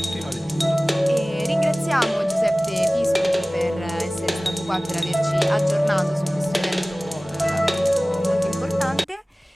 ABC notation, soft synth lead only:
X:1
M:4/4
L:1/16
Q:"Swing 16ths" 1/4=106
K:F#m
V:1 name="Soft synth lead"
z4 e2 c2 B2 e4 d2 | e4 c4 B4 A3 z | z4 e2 c2 d6 z2 | z4 e2 c2 B2 c4 z2 |]